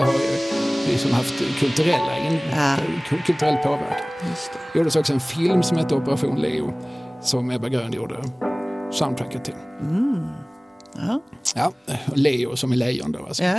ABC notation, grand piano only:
X:1
M:4/4
L:1/8
Q:1/4=54
K:G
V:1 name="Grand piano"
[E^c]3 z [ca]3 [Af] | [Bg]6- [Bg] z | [B,DGd]8 |]
V:2 name="Grand piano" clef=bass
z [A,,G,^C] z6 | z3 [B,,F,B,]4- [B,,F,B,] | G,,8 |]